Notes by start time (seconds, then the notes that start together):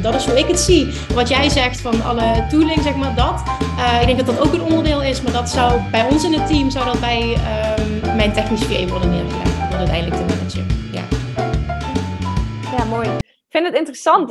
Already playing: G1
0.09 A3 B3 D4 F4 D5 F#5 G5, snare, ride
0.26 B1 D5 F5, snare, ride
0.40 A#4 D5
0.52 B1 D5, snare, ride
0.68 D2, kick, snare, ride
0.95 snare, ride
1.10 E2, kick, snare, ride
1.35 E2 A3 B3 D4 E4, ride
1.51 G1, kick, ride
1.78 ride
1.92 B1, snare, ride
2.17 B1 A3 B3 D4 F4 A5, ride
2.21 A#5
2.35 D2 G5, kick, ride
2.61 A#5, ride
2.73 E2 A5, kick
2.77 A#5, snare, ride
3.02 E2 G5, ride
3.19 C2 A#5, kick, ride
3.46 G5 C6, snare, ride
3.60 E2, snare, ride
3.86 E2, snare, ride
4.02 G2, kick, ride
4.28 G3 A#3 D4 E4, snare, ride
4.44 A2, kick, snare, ride
4.69 A2 G3 A#3 D4 E4, ride
4.86 C2, kick, ride
5.12 snare, ride
5.27 E2, snare, ride
5.51 E2 G3 A#3 D4 E4 A5, snare, ride
5.56 A#5
5.70 G2 G5, kick, snare, ride
5.96 A#5, snare, ride
6.09 A2 A5, kick, snare, ride
6.13 A#5
6.36 A1 A3 B3 D4 G4 G5, ride
6.53 G1 A#5, kick, ride
6.80 A#5 D6, snare, ride
6.93 B1, snare, ride
7.20 B1, ride
7.36 D2, kick, snare, ride
7.63 snare, ride
7.78 E2, kick, snare, ride
8.02 E2 A3 B3 D4 F4 F#5, ride
8.07 G5
8.20 G1, kick, ride
8.36 G5
8.46 A5, ride
8.59 B1, snare, ride
8.86 B1, ride
8.91 B5
9.03 D2 A3 B3 D4 F4, kick, ride
9.30 A5, snare, ride
9.45 E2, kick, snare, ride
9.60 G5
9.70 C#2 D5 F#5, ride
9.86 D2, kick, ride
10.11 A3 C4 E4 F#4, ride
10.27 F#2, snare, ride
10.54 F#2, ride
10.70 A2, kick, snare, ride
10.96 ride
11.11 B2, kick, snare, ride
11.36 B2 A3 C4 E4 F#4 E5, ride
11.41 F5
11.53 D2, kick, ride
11.69 F5
11.81 A5, snare, ride
11.94 F#2, snare, ride
12.20 F#2, snare, ride
12.25 B5
12.36 A2, kick, snare, ride
12.63 A5, snare, ride
12.78 B2, kick, snare, ride
12.94 F5
13.03 B2 A3 C4 E4 F#4, ride
13.08 D5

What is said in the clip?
Dat is hoe ik het zie. Wat jij zegt van alle tooling, zeg maar dat. Uh, ik denk dat dat ook een onderdeel is, maar dat zou bij ons in het team zou dat bij um, mijn technisch VA worden neergelegd om dat uiteindelijk te managen. Ja. ja. Ja, mooi. Ik vind het interessant.